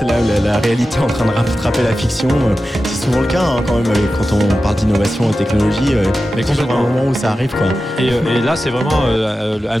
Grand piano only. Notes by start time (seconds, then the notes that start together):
Already playing: G4 G#4 A#4 C5
0.00 D#5 G5
0.09 C#4 F4 G4 C5
0.91 C#4 F4 G4 C5
1.19 D#4 F4 A#4 C5
1.64 D#4 F4 A#4 B4
1.72 C5
2.30 C#4 F4 G#4 C5
3.12 C4 D#4 G4 A#4
3.85 C4 D#4 G4 A4
3.92 A#4
4.49 C#4 F4 G4 C5
5.32 C#4 F4 G4 C5
5.60 D#4 F4 A#4 C5
6.05 D#4 F4 A#4 C5
6.70 A#2 C#4 F4 G#4 C5
7.52 D#3 C#4 F4 G4 A#4
8.25 D#3 C#4 F4 G4 A#4
8.90 C#4 D#4 G#4 C5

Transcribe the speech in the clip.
là, la, la réalité est en train de rattraper la fiction. C'est souvent le cas, hein, quand même, avec- quand on parle d'innovation et technologie. Mais toujours un moment où ça arrive, quoi. Et, et là, c'est vraiment un